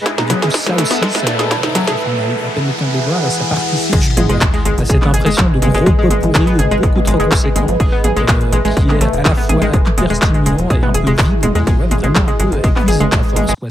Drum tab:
CC |----------------|----------------|x---------------|----------------|
RD |----------------|----------------|----------------|----------------|
HH |x-xxxxxxx-xxx-xx|----------------|x-xxxxxxx-xxx-xx|x-xxxxxxx-xxx-xx|
CP |----------------|----------------|----x----x--x---|----x-------x---|
SD |oooooooooooooooo|----------------|----------------|----------------|
T2 |--o------o----o-|----------------|--o------o----o-|--o------o----o-|
BD |o---o---o---o---|----------------|o---o---o---o---|o---o---o---o---|

CC |----------------|----------------|----------------|
RD |----------------|----------------|x---x---x---x---|
HH |x-xxxxxxx-xxx-xx|x-xxxxxxx-xxx-xx|x-xxxxxxx-xxx-xx|
CP |----x----x--x---|-x--x-------x---|----x----x--x---|
SD |----------------|----------------|----------------|
T2 |--o------o----o-|--o------o----o-|--o------o----o-|
BD |o---o---o---o---|o---o---o---o---|o---o---o---o---|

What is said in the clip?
Et du coup, ça aussi, ça, enfin, on a à peine le temps de les voir et ça participe, je trouve, à, à cette impression de gros pop pourri beaucoup trop conséquent, euh, qui est à la fois hyper stimulant et un peu vide, et puis ouais, vraiment un peu épuisant à force, quoi.